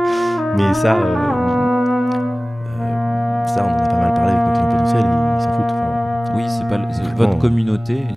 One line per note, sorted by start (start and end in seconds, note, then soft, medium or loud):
0.00 8.15 A#2 soft
0.00 0.39 F4 medium
0.38 0.57 D#4 medium
0.58 0.77 D4 medium
0.75 0.88 D#4 medium
0.89 1.03 F4 medium
1.02 1.18 D#4 medium
1.16 1.33 D4 medium
1.32 2.40 B3 medium
2.74 7.67 A#3 medium